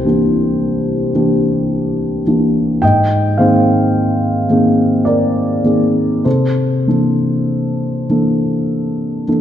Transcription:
0.00 2.85 C2 soft
0.00 0.06 G4 soft
0.00 2.81 C5 soft
0.05 1.11 E3 soft
0.05 1.11 A#3 soft
0.05 1.11 D4 soft
0.05 1.11 G4 soft
1.15 2.22 E3 soft
1.15 2.22 A#3 soft
1.15 2.22 D4 soft
1.15 2.23 G4 soft
2.27 2.79 E3 soft
2.27 2.79 A#3 soft
2.27 2.79 D4 soft
2.27 2.79 G4 soft
2.82 3.36 G#2 soft
2.82 3.34 D#5 soft
2.82 3.37 G5 medium
3.38 4.46 D#3 soft
3.38 4.46 A#3 soft
3.38 4.46 C4 soft
3.38 4.46 G#4 soft
3.38 5.02 C5 soft
3.38 5.06 F5 medium
4.50 5.61 D#3 soft
4.50 5.61 A#3 soft
4.50 5.61 C4 soft
4.50 5.61 G#4 soft
5.05 6.22 A#4 soft
5.05 6.25 D5 soft
5.64 6.21 D#3 soft
5.64 6.22 A#3 soft
5.64 6.22 C4 soft
5.64 6.22 G#4 soft
6.25 6.86 C3 soft
6.25 6.87 A4 soft
6.25 9.27 C5 soft
6.87 8.06 E3 soft
6.87 8.06 A#3 soft
6.87 8.06 D4 soft
6.87 8.06 A4 soft
8.09 9.23 E3 soft
8.09 9.24 A#3 soft
8.09 9.24 D4 soft
8.09 9.24 A4 soft
9.28 9.40 E3 soft
9.28 9.40 A#3 soft
9.28 9.40 D4 soft
9.28 9.40 A4 soft

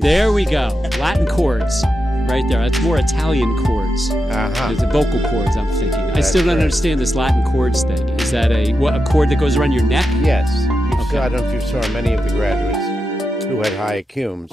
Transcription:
0.01 1.11 A1 loud
0.01 3.61 A3 medium
0.01 7.25 C4 medium
0.01 7.25 G4 medium
0.01 0.45 G5 loud
0.01 kick loud
0.01 closed hi-hat medium
0.01 crash loud
0.46 1.11 C5 medium
0.46 closed hi-hat medium
0.70 closed hi-hat medium
0.92 clap loud
0.92 closed hi-hat medium
1.15 1.80 A1 loud
1.15 1.58 D5 loud
1.15 kick medium
1.15 closed hi-hat medium
1.27 cross-stick medium
1.38 closed hi-hat medium
1.60 1.82 E5 medium
1.60 cross-stick medium
1.83 2.49 A1 loud
1.83 2.26 G5 loud
1.83 kick loud
1.83 closed hi-hat medium
2.29 2.93 A5 medium
2.29 closed hi-hat medium
2.51 2.95 A1 loud
2.51 closed hi-hat medium
2.74 clap loud
2.74 closed hi-hat medium
2.97 3.62 A1 loud
2.97 3.40 G5 medium
2.97 kick loud
2.97 closed hi-hat medium
3.20 closed hi-hat medium
3.42 3.64 C6 medium
3.65 4.75 F1 loud
3.65 7.25 F3 medium
3.65 7.25 E4 medium
3.65 7.25 A4 medium
3.65 4.08 A5 loud
3.65 kick loud
3.65 closed hi-hat medium
4.10 4.75 D5 medium
4.10 closed hi-hat medium
4.33 closed hi-hat medium
4.56 clap loud
4.56 closed hi-hat medium
4.78 5.44 F1 loud
4.78 5.22 E5 medium
4.78 kick medium
4.78 closed hi-hat medium
4.91 cross-stick medium
5.01 closed hi-hat medium
5.24 5.46 F5 medium
5.24 cross-stick medium
5.46 6.12 F1 loud
5.46 5.89 A5 loud
5.46 kick loud
5.46 closed hi-hat medium
5.92 6.79 E5 medium
5.92 closed hi-hat medium
6.15 6.51 F1 loud
6.15 kick loud
6.15 closed hi-hat medium
6.38 clap loud
6.38 closed hi-hat medium
6.49 6.60 A1 loud
6.60 7.26 F1 loud
6.60 kick loud
6.60 closed hi-hat medium
6.72 cross-stick medium
6.83 closed hi-hat medium
7.29 8.38 C2 loud
7.29 10.89 C3 medium
7.29 13.97 G3 medium
7.29 10.89 A#3 medium
7.29 13.97 D4 medium
7.29 10.89 F4 medium
7.29 7.71 G5 loud
7.29 kick loud
7.29 closed hi-hat medium
7.74 8.38 C5 medium
7.74 closed hi-hat medium
7.97 closed hi-hat medium
8.20 clap loud
8.20 closed hi-hat medium
8.42 9.08 C2 loud
8.42 8.85 D5 medium
8.42 kick medium
8.42 closed hi-hat medium
8.54 cross-stick medium
8.65 closed hi-hat medium
8.88 9.09 E5 medium
8.88 cross-stick medium
9.10 9.76 C2 loud
9.10 9.53 G5 loud
9.10 kick loud
9.10 closed hi-hat medium
9.56 10.20 A5 medium
9.56 closed hi-hat medium
9.79 10.22 C2 loud
9.79 closed hi-hat medium
10.01 clap loud
10.01 closed hi-hat medium
10.24 10.90 C2 loud
10.24 10.67 G5 medium
10.24 kick medium
10.24 closed hi-hat medium
10.47 closed hi-hat medium
10.70 10.91 C6 medium
10.92 12.02 G1 loud
10.92 13.97 F4 medium
10.92 13.97 G4 medium
10.92 13.97 A#4 medium
10.92 11.35 A#5 loud
10.92 kick loud
10.92 closed hi-hat medium
11.38 12.02 D5 medium
11.38 closed hi-hat medium
11.60 closed hi-hat medium
11.83 clap loud
11.83 closed hi-hat medium
12.06 12.71 G1 loud
12.06 12.49 E5 medium
12.06 kick loud
12.06 closed hi-hat medium
12.18 cross-stick medium
12.29 closed hi-hat medium
12.51 12.73 F5 medium
12.51 cross-stick medium
12.73 13.17 G5 loud
12.73 closed hi-hat medium
13.20 13.97 D5 medium
13.20 closed hi-hat medium
13.42 closed hi-hat medium
13.65 clap loud
13.65 closed hi-hat medium
13.88 closed hi-hat medium

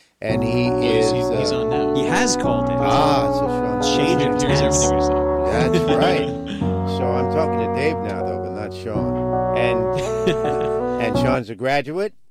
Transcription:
0.28 0.64 B1 soft
0.28 1.36 F#3 soft
0.65 1.68 D4 soft
0.65 1.68 F#4 soft
0.65 1.68 F#5 soft
1.35 2.10 A3 soft
1.72 2.40 D4 soft
1.72 2.40 F#4 soft
1.72 2.40 F#5 soft
2.08 2.43 B3 soft
2.43 2.77 B1 soft
2.43 3.48 C#4 medium
2.79 3.76 D4 soft
2.79 3.76 G#4 soft
2.79 3.77 F5 soft
3.46 4.49 B3 medium
3.80 4.43 D4 soft
3.80 4.44 G#4 soft
3.80 4.44 F5 soft
4.48 4.81 D2 soft
4.48 5.54 F#3 medium
4.83 5.48 D4 soft
4.83 5.48 B4 soft
4.83 5.49 F#5 soft
5.52 5.87 E2 soft
5.52 6.32 A3 medium
5.88 6.57 C#4 soft
5.88 6.58 C#5 soft
5.88 6.58 G5 soft
6.61 6.99 F#2 soft
6.61 8.54 A#3 soft
7.01 8.16 F#4 soft
7.01 8.16 C#5 soft
7.01 8.16 F#5 soft
8.19 8.91 F#4 soft
8.19 8.91 C#5 soft
8.19 8.91 F#5 soft
8.95 9.30 B1 soft
8.95 10.08 F#3 medium
9.32 10.39 F#4 soft
9.32 10.39 D5 soft
9.32 10.39 F#5 soft
10.06 10.81 A3 soft
10.43 11.10 F#4 soft
10.43 11.10 D5 soft
10.43 11.10 F#5 soft
10.80 11.14 B3 medium
11.14 11.35 B1 soft
11.14 11.35 C#4 medium

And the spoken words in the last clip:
and he Well, is he's, he's, he's uh, on now. He has called it. Ah, so Sean is Change listening. it. hears Tense. everything you're saying. That's right. so I'm talking to Dave now, though, but not Sean. And and Sean's a graduate